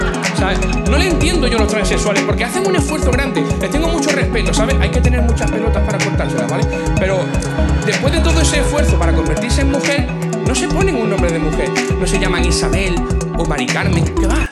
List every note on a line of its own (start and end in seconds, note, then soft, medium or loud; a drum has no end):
0.00 0.09 F#1 medium
0.00 14.46 E3 medium
0.00 0.11 F#3 medium
0.00 4.77 A3 medium
0.00 4.77 F#4 medium
0.00 4.77 G#4 medium
0.00 closed hi-hat soft
0.14 0.19 B3 medium
0.14 closed hi-hat medium
0.25 0.35 F#3 medium
0.25 clap loud
0.25 closed hi-hat medium
0.38 0.43 C#4 loud
0.38 kick loud
0.38 claves soft
0.41 claves soft
0.44 claves soft
0.46 0.79 F#1 loud
0.46 0.59 F#3 medium
0.46 claves soft
0.56 claves soft
0.59 0.70 F#3 medium
0.59 closed hi-hat medium
0.59 claves soft
0.62 claves medium
0.62 shaker medium
0.69 0.79 B3 medium
0.69 closed hi-hat medium
0.69 claves medium
0.77 claves medium
0.86 1.01 C#2 medium
0.86 0.94 F#3 medium
0.86 closed hi-hat medium
0.86 claves soft
0.89 claves soft
0.91 claves soft
0.94 1.03 C#4 loud
0.94 claves soft
0.97 claves soft
1.00 claves soft
1.03 claves soft
1.07 1.51 F#1 loud
1.07 1.18 F#3 medium
1.07 closed hi-hat medium
1.07 claves soft
1.21 1.31 F#3 medium
1.21 kick loud
1.21 closed hi-hat medium
1.21 claves medium
1.34 1.39 B3 medium
1.34 shaker medium
1.45 1.55 F#3 medium
1.58 1.65 C#2 medium
1.58 1.63 C#4 loud
1.58 closed hi-hat medium
1.58 claves soft
1.69 1.79 F#3 medium
1.69 closed hi-hat medium
1.82 1.89 F#1 loud
1.82 1.90 F#3 medium
1.93 2.01 F#1 medium
1.93 1.99 B3 medium
1.93 closed hi-hat soft
2.06 2.14 F#3 medium
2.06 closed hi-hat medium
2.17 2.23 C#4 loud
2.17 clap loud
2.17 closed hi-hat medium
2.30 2.38 F#3 medium
2.30 kick loud
2.41 2.51 F#3 medium
2.54 2.59 B3 medium
2.54 closed hi-hat medium
2.65 2.75 F#3 medium
2.65 closed hi-hat medium
2.78 2.83 C#4 loud
2.78 kick loud
2.78 closed hi-hat medium
2.81 closed hi-hat medium
2.85 2.99 F#3 medium
2.85 closed hi-hat soft
2.85 claves medium
3.02 3.09 C#2 medium
3.02 3.10 F#3 medium
3.02 closed hi-hat medium
3.13 3.21 F#1 loud
3.13 3.19 B3 medium
3.13 kick loud
3.13 closed hi-hat medium
3.13 claves medium
3.26 3.34 F#3 medium
3.37 3.43 C#4 loud
3.50 3.57 C#2 medium
3.50 3.58 F#3 medium
3.50 kick medium
3.50 closed hi-hat medium
3.50 claves soft
3.61 3.71 F#3 medium
3.61 closed hi-hat medium
3.74 3.81 F#1 loud
3.74 3.79 B3 medium
3.85 3.93 F#1 medium
3.85 3.95 F#3 medium
3.85 closed hi-hat soft
3.98 4.03 C#4 loud
3.98 closed hi-hat medium
4.09 4.19 F#3 medium
4.09 clap loud
4.09 closed hi-hat medium
4.22 4.30 F#3 medium
4.22 kick loud
4.33 4.63 F#1 loud
4.33 4.39 B3 medium
4.46 4.54 F#3 medium
4.46 closed hi-hat medium
4.46 claves medium
4.46 shaker medium
4.57 4.63 C#4 loud
4.57 closed hi-hat medium
4.70 4.85 C#2 medium
4.70 4.78 F#3 medium
4.70 closed hi-hat medium
4.70 claves medium
4.81 4.91 C#3 medium
4.81 9.81 C#4 medium
4.81 7.66 D#4 medium
4.81 9.81 B4 medium
4.94 5.35 C#2 loud
4.94 4.99 F#3 medium
4.94 closed hi-hat medium
5.05 5.15 C#3 medium
5.05 kick loud
5.05 closed hi-hat medium
5.05 claves medium
5.18 5.23 G#3 loud
5.29 5.39 C#3 medium
5.29 closed hi-hat soft
5.42 5.49 G#1 medium
5.42 5.50 C#3 medium
5.42 closed hi-hat medium
5.42 claves soft
5.47 closed hi-hat medium
5.47 claves soft
5.53 5.59 F#3 medium
5.53 claves soft
5.60 claves soft
5.66 5.73 C#2 loud
5.66 5.74 C#3 medium
5.77 5.85 C#2 medium
5.77 5.83 G#3 loud
5.90 5.98 C#3 medium
5.90 closed hi-hat medium
6.01 6.11 C#3 medium
6.01 clap loud
6.01 closed hi-hat medium
6.14 6.19 F#3 medium
6.14 kick loud
6.25 6.35 C#3 medium
6.25 claves soft
6.38 6.43 G#3 loud
6.38 closed hi-hat medium
6.49 6.59 C#3 medium
6.49 closed hi-hat medium
6.62 6.70 C#3 medium
6.62 kick loud
6.62 closed hi-hat medium
6.73 6.79 F#3 medium
6.73 claves medium
6.86 6.93 G#1 medium
6.86 6.94 C#3 medium
6.86 closed hi-hat medium
6.97 7.05 C#2 loud
6.97 7.03 G#3 loud
6.97 kick loud
6.97 closed hi-hat medium
6.97 claves medium
7.10 7.18 C#3 medium
7.21 7.31 C#3 medium
7.34 7.41 G#1 medium
7.34 7.39 F#3 medium
7.34 kick medium
7.34 closed hi-hat medium
7.34 claves soft
7.45 7.55 C#3 medium
7.45 closed hi-hat medium
7.58 7.65 C#2 loud
7.58 7.63 G#3 loud
7.69 7.77 C#2 medium
7.69 7.79 C#3 medium
7.69 9.83 E4 medium
7.69 closed hi-hat soft
7.82 7.90 C#3 medium
7.82 closed hi-hat medium
7.93 7.99 F#3 medium
7.93 clap loud
7.93 closed hi-hat medium
8.06 8.14 C#3 medium
8.06 kick loud
8.06 claves soft
8.17 8.47 C#2 loud
8.17 8.23 G#3 loud
8.30 8.38 C#3 medium
8.30 closed hi-hat soft
8.30 claves medium
8.30 shaker medium
8.33 closed hi-hat soft
8.35 closed hi-hat soft
8.38 closed hi-hat soft
8.41 8.51 C#3 medium
8.41 closed hi-hat medium
8.44 closed hi-hat soft
8.47 closed hi-hat soft
8.51 closed hi-hat soft
8.54 8.69 G#1 medium
8.54 8.59 F#3 medium
8.54 closed hi-hat medium
8.54 claves medium
8.65 8.75 C#3 medium
8.78 9.19 C#2 loud
8.78 8.83 G#3 loud
8.78 closed hi-hat medium
8.89 8.99 C#3 medium
8.89 kick loud
8.89 closed hi-hat medium
8.89 claves medium
9.02 9.10 C#3 medium
9.02 shaker medium
9.13 9.19 F#3 medium
9.26 9.33 G#1 medium
9.26 9.34 C#3 medium
9.26 closed hi-hat medium
9.37 9.43 G#3 loud
9.37 closed hi-hat medium
9.50 9.57 C#2 loud
9.50 9.58 C#3 medium
9.61 9.69 C#2 medium
9.61 9.71 C#3 medium
9.61 closed hi-hat soft
9.74 9.79 F#3 medium
9.74 closed hi-hat medium
9.85 9.95 E3 medium
9.85 14.46 D4 medium
9.85 14.46 F#4 medium
9.85 14.46 G4 medium
9.85 clap loud
9.91 closed hi-hat medium
9.98 10.03 B3 loud
9.98 kick loud
10.09 10.19 E3 medium
10.09 claves soft
10.22 10.30 E3 medium
10.22 closed hi-hat soft
10.33 10.39 A3 medium
10.33 closed hi-hat medium
10.46 10.54 E3 medium
10.46 kick loud
10.46 closed hi-hat medium
10.57 10.63 B3 loud
10.57 claves medium
10.70 10.77 E1 medium
10.70 10.78 E3 medium
10.70 closed hi-hat medium
10.81 10.89 E1 loud
10.81 10.91 E3 medium
10.81 kick loud
10.81 closed hi-hat medium
10.81 claves medium
10.94 10.99 A3 medium
11.05 11.15 E3 medium
11.18 11.25 B1 medium
11.18 11.23 B3 loud
11.18 kick medium
11.18 closed hi-hat medium
11.18 claves soft
11.29 11.39 E3 medium
11.29 closed hi-hat medium
11.42 11.49 E1 loud
11.42 11.50 E3 medium
11.53 11.61 E1 medium
11.53 11.59 A3 medium
11.53 closed hi-hat soft
11.66 11.74 E3 medium
11.66 closed hi-hat medium
11.77 11.83 B3 loud
11.77 clap loud
11.77 closed hi-hat soft
11.79 closed hi-hat soft
11.82 closed hi-hat soft
11.85 closed hi-hat soft
11.88 11.98 E3 medium
11.88 kick loud
11.88 closed hi-hat medium
11.88 claves soft
12.01 12.31 E1 loud
12.01 12.11 E3 medium
12.14 12.19 A3 medium
12.14 closed hi-hat medium
12.14 claves medium
12.14 shaker medium
12.25 12.35 E3 medium
12.25 closed hi-hat medium
12.38 12.53 B1 medium
12.38 12.43 B3 loud
12.38 claves medium
12.44 closed hi-hat medium
12.49 12.59 E3 medium
12.62 13.03 E1 loud
12.62 12.70 E3 medium
12.73 12.79 A3 medium
12.73 kick loud
12.73 closed hi-hat medium
12.73 claves soft
12.76 claves soft
12.78 claves medium
12.81 claves medium
12.84 12.94 E3 medium
12.84 claves medium
12.84 shaker medium
12.97 13.03 B3 loud
12.97 closed hi-hat soft
13.10 13.17 B1 medium
13.10 13.18 E3 medium
13.10 kick medium
13.10 closed hi-hat medium
13.21 13.31 E3 medium
13.21 closed hi-hat medium
13.34 13.41 E1 loud
13.34 13.39 A3 medium
13.45 13.53 E1 medium
13.45 13.55 E3 medium
13.45 closed hi-hat soft
13.58 13.63 B3 loud
13.58 closed hi-hat medium
13.58 claves soft
13.69 13.79 E3 medium
13.69 clap loud
13.69 closed hi-hat medium
13.82 13.90 E3 medium
13.82 kick medium
13.85 kick medium
13.88 kick medium
13.90 kick medium
13.93 13.99 E4 medium
13.93 kick medium
13.93 closed hi-hat soft
13.93 claves soft
13.96 kick medium
13.96 closed hi-hat soft
13.98 kick loud
13.98 kick medium
13.98 closed hi-hat soft
14.01 kick loud
14.01 closed hi-hat soft
14.04 14.14 E2 medium
14.04 closed hi-hat soft
14.06 closed hi-hat medium
14.17 14.42 A1 loud
14.17 14.27 E4 loud
14.17 closed hi-hat soft
14.24 closed hi-hat soft
14.30 14.38 E4 medium
14.30 closed hi-hat medium
14.36 closed hi-hat medium
14.41 14.46 D1 loud
14.41 14.46 E2 medium
14.41 claves medium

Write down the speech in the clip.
¿Sabes? No le entiendo yo a los transexuales porque hacen un esfuerzo grande. Les tengo mucho respeto, ¿sabes? Hay que tener muchas pelotas para cortárselas, ¿vale? Pero después de todo ese esfuerzo para convertirse en mujer, no se ponen un nombre de mujer. No se llaman Isabel o Mari Carmen, ¿qué va?